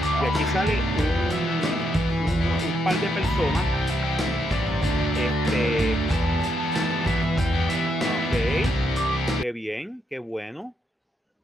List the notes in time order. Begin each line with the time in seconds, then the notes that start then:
Already playing: D2 D3 A3 D4
0.01 D3 F#3 A3 D4 F#4 D6, closed hi-hat
0.19 B5, muted distorted electric guitar stroke
0.33 D3 F#3 A3 D4 F#4 A5, snare, closed hi-hat, tambourine
0.49 F#3 A3 D4
0.65 B1 D3 F#3 A3 D4, kick, closed hi-hat
0.81 A3 D4 F#4
0.98 E2 B2 E3 G3 B3 E4 G5, kick, closed hi-hat
1.29 E3 G3 B3 E4 E5, closed hi-hat
1.45 G3 B3 E4
1.61 E2 B2 E3 G3 B3 E4, snare, closed hi-hat, tambourine
1.65 E5
1.78 E3 G3 B3 E4
1.94 E3 G3 B3 E4, kick, closed hi-hat
2.09 E3 G3 B3 E4, muted distorted electric guitar stroke
2.27 E2, kick, closed hi-hat
2.41 E3 G3 B3 E4
2.57 E3 G3 B3 E4, closed hi-hat
2.75 muted distorted electric guitar stroke
2.89 E2 B2 E3 G3 B3 E4, snare, closed hi-hat, tambourine
3.05 G3 B3 E4
3.21 D2 E3 G3 B3 E4 B5, kick, closed hi-hat
3.37 E3 G3 B3 E4
3.41 A#5
3.54 C2 C3 E3 G3 C4 D4 E4 A5, kick, closed hi-hat
3.74 G5
3.86 E3 G3 D4 E5, closed hi-hat
3.90 E4
4.02 G3 C4 E4 G5
4.19 C3 E3 G3 C4 D4 E4 E5, snare, closed hi-hat, tambourine
4.34 G3 D4 E4
4.49 A1 C3 E3 G3 C4 D4 E4 D5, kick, closed hi-hat
4.66 G3 D4 E4, muted distorted electric guitar stroke
4.82 D2 D3 F#3 A3 D4 F#4, kick, closed hi-hat
4.97 F#3 A3 D4 F#4
5.14 D3 F#3 A3 D4 F#4, closed hi-hat
5.30 muted distorted electric guitar stroke
5.45 D3 F#3 A3 D4 F#4, snare, closed hi-hat, tambourine
5.61 F#3 A3 D4
5.77 D2 D3 F#3 A3 D4, kick, closed hi-hat
5.93 A3 D4 F#4
6.08 E2 B2 E3 G3 B3 E4 G4 A5, kick, closed hi-hat
6.40 E3 G3 B3 G4, closed hi-hat
6.58 G3 B3 E4
6.71 E2 B2 E3 G3 B3 G4 A5, closed hi-hat, tambourine
6.76 E4, snare
6.88 E3 G3 B3 G4
7.05 E3 G3 B3 E4 G4 E5, kick, closed hi-hat
7.20 E3 G3 B3 G4, muted distorted electric guitar stroke
7.38 E2 G5, kick, closed hi-hat
7.52 E3 G3 B3 E4 G4
7.69 E3 G3 B3 E4 G4 E5, closed hi-hat
7.87 muted distorted electric guitar stroke
8.01 E2 B2 E3 G3 B3 G4 E5, snare, closed hi-hat, tambourine
8.05 E4
8.18 G3 B3 E4
8.32 D2 E3 G3 B3 E4, kick, closed hi-hat
8.49 E3 G3 B3 G4
8.64 C2 C3 E3 G3 C4 D4 E4 G4, kick, closed hi-hat
8.96 E3 G3 D4 G4 D6, closed hi-hat
9.11 G3 C4 E4
9.28 C3 E3 G3 C4 D4 E4 G4, snare, closed hi-hat, tambourine